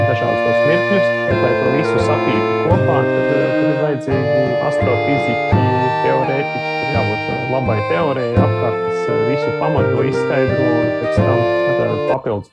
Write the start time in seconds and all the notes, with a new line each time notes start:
Already playing: A#2 A#3 F4 D5
1.27 A2 C4 F4 C5, frame drum
1.66 frame drum
1.85 A#4
1.97 C4 F4, frame drum
2.02 A4
2.35 frame drum
2.67 C4 D#4 G4, frame drum
2.71 C3 C5
3.41 D#3
4.08 D3 A#3 F4 G#4 D5, frame drum
4.46 frame drum
4.78 A#3 F4 G#4 F5, frame drum
5.17 frame drum
5.49 D#3 A#3 D#4 G4 A5, frame drum
6.20 A#3 D#4 G4 A#4 G#5
6.28 G5
6.95 frame drum
7.30 frame drum
7.66 C5, frame drum
8.01 frame drum
8.19 D5
8.34 F3 A3 C4 F4 A4, frame drum
8.73 A4
9.07 D3
9.42 A#4
9.62 C5
9.76 C3 C4 D#4 G4 A#4, frame drum
9.96 A4
10.12 A#4, frame drum
10.32 C5
10.48 D#3 D5, frame drum
10.82 frame drum
11.03 D#5
11.15 F3 A3 C4 F4, frame drum
11.20 D5
11.87 D3 F4
12.07 C5